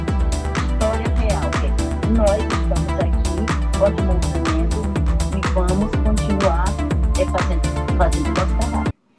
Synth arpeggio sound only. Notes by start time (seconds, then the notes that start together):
0.08 E4
0.20 A3
0.32 D4
0.57 D4
0.69 D5
0.81 D5
0.93 A4
1.05 E4
1.30 D4
1.42 E4
1.54 E4
1.66 A3
1.78 D4
2.03 D4
2.15 D5
2.27 D5
2.40 A4
2.52 E4
2.76 D4
2.88 E4
3.00 E4
3.13 A3
3.25 D4
3.49 D4
3.62 D5
3.74 D5
3.86 A4
3.98 E4
4.22 D4
4.35 E4
4.47 E4
4.59 A3
4.71 D4
4.96 D4
5.08 D5
5.20 E4
5.32 E4
5.44 B4
5.57 E4
5.69 D4
5.81 A4
5.93 D4
6.05 D5
6.18 D5
6.30 A4
6.42 F4
6.66 D4
6.79 E4
6.91 E4
7.03 A3
7.15 D4
7.40 D4
7.52 D5
7.64 D5
7.76 A4
7.88 F4
8.13 D4
8.25 E4
8.37 E4
8.49 A3
8.61 D4
8.86 D4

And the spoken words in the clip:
história real, que nós estamos aqui quanto movimento e vamos continuar é, fazendo, fazendo o nosso trabalho.